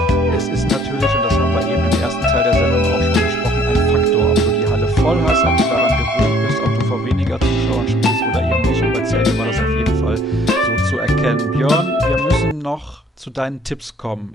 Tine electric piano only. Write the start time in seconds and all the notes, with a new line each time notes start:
0.09 G#3 B3 D4 G4
1.30 G#3 B3 D4 G4
2.52 G#3 B3 D4 G4
3.75 G#3 B3 D4 G5
4.97 C4 C#4 E4 G4
6.19 A3 C#4 E4 G4
7.41 C4 C#4 E4 G4
8.64 C4 C#4 E4 G4
9.87 C4 F4 F#4 A4
11.09 C4 F4 F#4 A4
12.31 C#4 E4 G4 C5